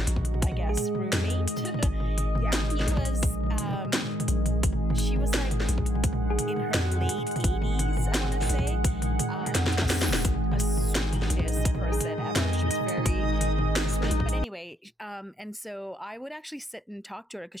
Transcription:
Already playing: D#3 G#3 G#4 D#5
0.07 A#1, closed hi-hat
0.16 kick, mid tom
0.19 mid tom
0.21 mid tom
0.23 closed hi-hat, mid tom
0.26 mid tom
0.29 mid tom
0.32 mid tom
0.34 mid tom
0.42 kick, closed hi-hat
0.52 mid tom
0.69 G#4
0.77 closed hi-hat, mid tom
0.95 mid tom
1.12 F2, snare, closed hi-hat, mid tom
1.30 closed hi-hat
1.48 closed hi-hat
1.57 mid tom
1.65 closed hi-hat
1.74 mid tom
1.83 G#1, kick, closed hi-hat
2.00 mid tom
2.18 closed hi-hat, mid tom
2.35 mid tom
2.53 snare, closed hi-hat
2.62 mid tom
2.70 closed hi-hat
2.79 snare, mid tom
2.82 snare
2.84 snare
2.87 A#1, snare, closed hi-hat
2.89 snare
2.92 snare
2.94 kick, snare, mid tom
3.05 closed hi-hat
3.23 kick, closed hi-hat, mid tom
3.40 mid tom
3.44 mid tom
3.46 mid tom
3.58 closed hi-hat, mid tom
3.61 mid tom
3.63 mid tom
3.66 mid tom
3.68 mid tom
3.71 mid tom
3.73 mid tom
3.85 mid tom
3.93 snare, closed hi-hat
4.02 mid tom
4.20 closed hi-hat, mid tom
4.28 A#1, closed hi-hat
4.46 closed hi-hat, mid tom
4.63 G#1 F#5, kick, closed hi-hat
4.73 mid tom
4.90 mid tom
4.98 closed hi-hat
5.16 mid tom
5.34 snare, closed hi-hat, mid tom
5.51 closed hi-hat, mid tom
5.60 snare
5.69 A#1, closed hi-hat
5.78 kick, mid tom
5.86 closed hi-hat
5.95 mid tom
6.04 kick, closed hi-hat
6.13 mid tom
6.30 G#4
6.39 closed hi-hat, mid tom
6.56 mid tom
6.74 F2, snare, closed hi-hat, mid tom
6.91 closed hi-hat
7.01 mid tom
7.09 closed hi-hat
7.18 mid tom
7.27 closed hi-hat
7.31 closed hi-hat
7.36 closed hi-hat, mid tom
7.40 closed hi-hat
7.44 G#1, kick, closed hi-hat
7.62 mid tom
7.79 closed hi-hat, mid tom
7.97 mid tom
8.14 snare, closed hi-hat
8.24 mid tom
8.32 closed hi-hat
8.41 snare, mid tom
8.49 A#1, closed hi-hat
8.59 kick, mid tom
8.67 closed hi-hat
8.84 kick, closed hi-hat, mid tom
9.02 closed hi-hat, mid tom
9.19 closed hi-hat, mid tom
9.46 closed hi-hat, mid tom
9.55 F2, snare, closed hi-hat
9.64 snare, mid tom
9.72 closed hi-hat
9.78 kick, snare, mid tom
9.90 snare, closed hi-hat
10.02 snare
10.07 D#1, closed hi-hat, mid tom
10.10 snare, mid tom
10.13 mid tom
10.16 mid tom
10.19 mid tom
10.22 G#1 D#4 D#5, kick, closed hi-hat, mid tom
10.34 mid tom
10.52 mid tom
10.60 closed hi-hat
10.77 mid tom
10.95 snare, closed hi-hat, mid tom
11.13 closed hi-hat, mid tom
11.22 snare
11.30 A#1, closed hi-hat
11.39 kick, mid tom
11.48 closed hi-hat
11.57 mid tom
11.65 kick, closed hi-hat
11.75 mid tom
11.92 G#4
12.01 closed hi-hat, mid tom
12.18 mid tom
12.35 F2, snare, closed hi-hat, mid tom
12.53 closed hi-hat
12.62 mid tom
12.71 closed hi-hat
12.80 mid tom
12.88 closed hi-hat
12.97 mid tom
13.06 G#1, kick, closed hi-hat
13.23 mid tom
13.41 closed hi-hat, mid tom
13.58 mid tom
13.76 snare, closed hi-hat
13.85 mid tom
13.93 closed hi-hat
14.03 snare, mid tom
14.11 A#1, closed hi-hat
14.20 kick, mid tom
14.29 closed hi-hat

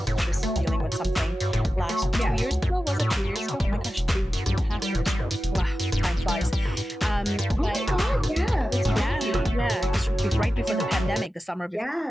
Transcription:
Already playing: E4 F#4 B4 C#5 F#5
0.07 F#1 A2, cross-stick, closed hi-hat
0.19 E2, kick, clap, closed hi-hat
0.31 F#1 F#2
0.43 A3, cross-stick, open hi-hat
0.56 C#2 A2, closed hi-hat
0.67 A3, kick, closed hi-hat
0.80 F#2, cross-stick
0.92 A2, open hi-hat
1.04 F#1, closed hi-hat
1.16 F#2, kick, cross-stick, clap, closed hi-hat
1.40 G2, open hi-hat
1.53 F#1 A2, cross-stick, closed hi-hat
1.65 F#1 E2, kick, closed hi-hat
1.78 F#2
1.89 A3, cross-stick, open hi-hat
2.02 F#1 A2, closed hi-hat
2.14 A3, kick, clap, closed hi-hat
2.26 F#1 F#2, cross-stick
2.38 A2, open hi-hat
2.51 C#2, closed hi-hat
2.62 F#2, kick, cross-stick, closed hi-hat
2.87 G2, open hi-hat
3.00 A2, cross-stick, closed hi-hat
3.11 E2, kick, clap, closed hi-hat
3.24 F#2
3.36 A3, cross-stick, open hi-hat
3.48 A2, closed hi-hat
3.60 E1 G3 E4, kick, closed hi-hat
3.73 E2, cross-stick
3.84 G2, open hi-hat
3.97 E1 B4, closed hi-hat
4.09 E2, kick, cross-stick, clap, closed hi-hat
4.22 E1
4.33 F#2, open hi-hat
4.46 B1 G2, cross-stick, closed hi-hat
4.58 D2, kick, closed hi-hat
4.70 E2
4.82 G3, cross-stick, open hi-hat
4.95 E1 G2, closed hi-hat
5.06 G3, kick, clap, closed hi-hat
5.19 E2, cross-stick
5.31 G2, open hi-hat
5.44 E1, closed hi-hat
5.55 E1 E2, kick, cross-stick, closed hi-hat
5.79 F#2, open hi-hat
5.92 E1 G2, cross-stick, closed hi-hat
6.04 D2, kick, clap, closed hi-hat
6.17 E1 E2
6.28 G3, cross-stick, open hi-hat
6.41 B1 G2, closed hi-hat
6.53 G3, kick, closed hi-hat
6.65 E2, cross-stick
6.77 G2, open hi-hat
6.90 closed hi-hat
7.01 E2, kick, cross-stick, clap, closed hi-hat
7.14 E1
7.26 F#2, open hi-hat
7.39 G2, cross-stick, closed hi-hat
7.50 F#1 E2 F#4 C#5, kick, cross-stick, closed hi-hat
7.63 F#2 C#5
7.75 A3, open hi-hat
7.87 F#1 A2 C#4 E4 F#4 A4, cross-stick, closed hi-hat
7.99 A3, kick, clap, closed hi-hat
8.12 F#1 F#2
8.23 A2, cross-stick, open hi-hat
8.36 C#2, closed hi-hat
8.48 F#2, kick, closed hi-hat
8.61 cross-stick
8.72 G2, open hi-hat
8.85 F#1 A2 C#4 E4 F#4 A4, closed hi-hat
8.96 E2, kick, cross-stick, clap, closed hi-hat
9.09 F#2
9.21 A3, open hi-hat
9.34 F#1 A2 C#4 E4 F#4 A4, cross-stick, closed hi-hat
9.45 F#1 A3, kick, closed hi-hat
9.58 F#2
9.70 A2, cross-stick, open hi-hat
9.83 F#1 C#4 E4 F#4 A4, closed hi-hat
9.94 F#2, kick, clap, closed hi-hat
10.07 F#1, cross-stick
10.19 G2, open hi-hat
10.31 C#2 A2, closed hi-hat
10.43 E2, kick, cross-stick, closed hi-hat
10.56 F#2
10.67 A3, open hi-hat
10.80 A2 C#4 E4 F#4 A4, cross-stick, closed hi-hat
10.92 A3, kick, clap, closed hi-hat
11.05 F#2
11.16 A2, cross-stick, open hi-hat

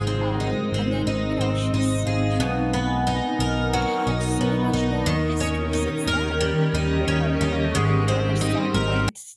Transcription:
Already playing: G#1 G#2 G#3 C4 D#4 G#4
0.07 C4
0.34 A#4
0.40 D#4
0.72 G#1 C4
1.06 G#1 D#4
1.18 D#5
1.39 G#1 C4
1.73 G#1 D#4
2.05 G#1 G#4 F5
2.39 B1 B2 B3 D#4 A#4
2.73 B3
2.87 G#5
3.07 D#4
3.39 B1 A#4
3.69 A#5
3.73 F#3 C#6
4.07 B1 D#4
4.40 B1 B3
4.73 B1 D#4
5.06 D#2 D#3 C#4 G4
5.40 C#4
5.73 D#4
6.07 D#2 A#4
6.41 G3
6.73 D#2 D#4
7.07 D#2 C#4
7.41 D#2 D#4
7.71 G#1 G#2 G3 C4 C#6
8.08 C4
8.41 D#4
8.59 C6
8.74 G#1 A#4

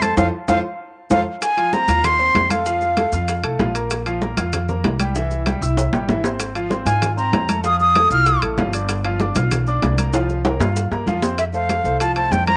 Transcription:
Already playing: F2
0.02 A3 A4 C5 A5, high conga, high timbale, maracas
0.17 F2 F4 A4 C5 F5, low bongo, high conga, high timbale, maracas
0.48 F2 F4 A4 C5 F5, low bongo, high conga, high timbale, maracas
1.10 F2 F4 A4 C5 F5, low bongo, high conga, high timbale, maracas
1.41 G#5, high bongo, high conga, high timbale, maracas
1.57 F3 F4 F5, high conga, high timbale, maracas
1.73 C4 C5 A#5 C6, high bongo, high conga, low timbale, maracas
1.88 D#2 F4 F5 F6, high conga, high timbale, maracas
2.04 C6, high bongo, high conga, low conga, high timbale, maracas
2.19 C4 C5 C6, high conga, maracas
2.35 F2, high bongo, low bongo, high conga, high timbale, low timbale, maracas
2.50 A3 A4 F5 A5, high conga, high timbale, maracas
2.66 F3 F4 F5, high bongo, high conga, maracas
2.81 high bongo, high conga, maracas
2.97 A3 A4 A5, high bongo, high conga, high timbale, low timbale, maracas
3.12 F2 F4 F5 F6, high conga, maracas
3.28 high bongo, high conga, high timbale, maracas
3.43 C2 A3 A4 A5, high bongo, high conga, high timbale, maracas
3.59 A#1 F3 F4 F5, high bongo, low bongo, high conga, low timbale, maracas
3.75 A#3 A#4 A#5, high bongo, high timbale, maracas
3.90 high bongo, high conga, high timbale, maracas
4.06 F3 F4 F5, high conga, high timbale, maracas
4.22 A#3 A#4 A#5, high bongo, high conga, low timbale, maracas
4.37 F2 F4 F5 F6, high conga, high timbale, maracas
4.53 high bongo, high conga, low conga, high timbale, maracas
4.69 A#3 A#4 A#5, high conga, low conga, maracas
4.84 C2, high bongo, low bongo, high conga, high timbale, low timbale, maracas
5.00 G3 G4 G5, high conga, high timbale, maracas
5.15 E3 E4 E5, high bongo, high conga, maracas
5.31 high bongo, high conga, maracas
5.46 G3 G4 G5, high bongo, high conga, high timbale, low timbale, maracas
5.61 C2 E4 E5 E6, high conga, maracas
5.77 high bongo, high conga, high timbale, maracas
5.93 A1 G3 G4 G5, high bongo, high conga, low timbale, maracas
6.08 G#1 E3 E4 E5, high bongo, low bongo, high conga, low timbale, maracas
6.24 C4 C5 C6, high bongo, low timbale, maracas
6.40 high bongo, high conga, high timbale, maracas
6.55 F3 F4 F5, high conga, high timbale, maracas
6.70 C4 C5 C6, high bongo, high conga, low timbale, maracas
6.85 G#2 F4 F5 G#5 F6, high conga, high timbale, maracas
7.02 high bongo, high conga, low conga, high timbale, maracas
7.17 C4 C5 A#5 C6, high conga, maracas
7.32 F2, high bongo, low bongo, high conga, high timbale, low timbale, maracas
7.49 A3 A4 A5, high conga, high timbale, maracas
7.64 F3 F4 F5 D#6, high bongo, high conga, maracas
7.80 D#6, high bongo, high conga, maracas
7.95 A3 A4 A5, high bongo, high conga, high timbale, low timbale, maracas
8.10 C2 F4 F5 F6, high conga, maracas
8.26 high bongo, high conga, high timbale, maracas
8.42 A1 A3 A4 A5, high bongo, high conga, high timbale, maracas
8.57 G1 F3 F4 F5, high bongo, low bongo, high conga, low timbale, maracas
8.73 D4 D5 D6, high bongo, high timbale, maracas
8.89 high bongo, high conga, high timbale, maracas
9.04 F3 F4 F5, high conga, high timbale, maracas
9.20 D4 D5 D6, high bongo, high conga, low timbale, maracas
9.35 B1 F4 F5 F6, high conga, high timbale, maracas
9.51 high bongo, high conga, low conga, high timbale, maracas
9.67 D4 D5 D6, high conga, maracas
9.82 C2, high bongo, low bongo, high conga, high timbale, low timbale, maracas
9.98 A#3 A#4 A#5, high conga, high timbale, maracas
10.13 F3 F4 F5, high bongo, high conga, high timbale, maracas
10.29 high bongo, high conga, maracas
10.45 A#3 A#4 A#5, high bongo, high conga, high timbale, maracas
10.60 G2 F4 F5 F6, high conga, low timbale, maracas
10.76 high bongo, high conga, maracas
10.92 A#3 A#4 A#5, high bongo, high conga, low timbale, maracas
11.06 F2 F3 F4 F5, high bongo, low bongo, high conga, maracas
11.23 C4 C5 C6, high bongo, low timbale, maracas
11.38 E5, high bongo, high conga, high timbale, maracas
11.54 A3 A4 C5 F5, high bongo, high conga, maracas
11.69 high bongo, high conga, high timbale, low timbale, maracas
11.84 C2 A3 A4 C5, maracas
12.00 F3 F4 F5 A5, high bongo, high conga, high timbale, maracas
12.16 A3 A4 C5 A5, high bongo, high conga, high timbale, maracas
12.31 F2 G5, high bongo, low bongo, high conga, low timbale, maracas
12.47 A#3 A#4 C5 A#5, high bongo, high conga, high timbale, maracas

